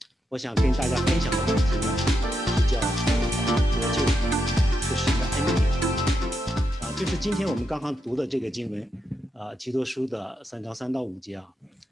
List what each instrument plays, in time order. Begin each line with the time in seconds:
0.57 fingered electric bass F1, synth stab F3 A3 C4 E4 A4, synth arpeggio sound E4, string machine G4 G5, ambient pad C5 A5 E6, kick, ride, shekere
0.73 shekere
0.82 fingered electric bass F1, open hi-hat, ride
0.96 synth arpeggio sound F4, shekere
1.07 synth stab F3 A3 C4 E4 A4, kick, snare, ride, shekere
1.22 snare, shekere
1.32 fingered electric bass F1, synth arpeggio sound E4, snare, open hi-hat, ride
1.47 fingered electric bass A1, synth stab F3 A3 C4 E4 A4, snare, shekere
1.57 fingered electric bass F1, kick, ride, shekere
1.72 synth arpeggio sound F4, shekere
1.82 synth stab F3 A3 C4 E4 A4, open hi-hat, ride
1.97 fingered electric bass F1, snare, shekere
2.07 synth arpeggio sound E4, kick, snare, ride, shekere
2.22 synth stab A#3 D4 F4 A4 D5, ride, shekere
2.32 ambient pad A#3 D6, open hi-hat, ride
2.47 fingered electric bass A#1, synth arpeggio sound F4, shekere
2.57 kick, ride, shekere
2.72 ride, shekere
2.82 fingered electric bass A#1, synth arpeggio sound D4, open hi-hat
2.97 shekere
3.07 synth stab A#3 D4 F4 A4 D5, kick, snare, ride, shekere
3.22 synth arpeggio sound F4, snare, shekere
3.32 fingered electric bass A#1, open hi-hat, ride
3.47 fingered electric bass D2, synth stab A#3 D4 F4 A4 D5, ride, shekere
3.57 synth arpeggio sound D4, kick, ride, shekere
3.72 fingered electric bass A#1, ride, shekere
3.82 synth stab A#3 D4 F4 A4 D5, open hi-hat, ride
3.97 fingered electric bass F1, synth arpeggio sound F4, snare, shekere
4.07 kick, snare, ride, shekere
4.22 synth stab A#3 D4 F4 A4 D5, shekere
4.31 synth arpeggio sound D4, open hi-hat, ride
4.47 snare, shekere
4.57 fingered electric bass F1, ambient pad C5 E6, kick, ride, shekere
4.72 synth arpeggio sound F4, shekere
4.82 fingered electric bass F1, open hi-hat, ride
4.98 shekere
5.07 synth stab F3 A3 C4 E4 A4, synth arpeggio sound E4, kick, snare, ride, shekere
5.22 snare, shekere
5.32 fingered electric bass F1, snare, open hi-hat, ride
5.47 fingered electric bass A1, synth stab F3 A3 C4 E4 A4, synth arpeggio sound F4, snare, shekere
5.56 fingered electric bass F1, kick, ride, shekere
5.72 shekere
5.82 synth stab F3 A3 C4 E4 A4, synth arpeggio sound E4, open hi-hat, ride
5.96 fingered electric bass F1, snare, shekere
6.07 kick, snare, ride, shekere
6.21 synth stab F3 A3 C4 E4 A4, synth arpeggio sound F4, ride, shekere
6.32 open hi-hat, ride
6.47 fingered electric bass A1, shekere
6.57 synth arpeggio sound D4, ambient pad D5 C6, kick, ride, shekere
6.72 ride, shekere
6.82 fingered electric bass D2, open hi-hat
6.97 synth arpeggio sound E4, shekere
7.06 synth stab F3 A3 C4 D4 E4, kick, snare, ride, shekere
7.22 snare, shekere
7.32 fingered electric bass D2, synth arpeggio sound D4, open hi-hat, ride
7.47 fingered electric bass G2, synth stab F3 A3 C4 D4 E4, ride, shekere
7.57 kick, snare, ride, shekere
7.72 synth arpeggio sound E4, ride, shekere
7.82 synth stab F3 A3 C4 D4 E4, open hi-hat, ride
7.96 synth stab F3 A3 C4 D4 E4, snare, shekere
8.07 fingered electric bass A1, synth arpeggio sound D4, kick, snare, ride, shekere
8.22 fingered electric bass D2, shekere
8.32 synth stab F3 A3 C4 D4 E4, synth arpeggio sound F4, open hi-hat, ride
8.47 synth arpeggio sound E5, snare, shekere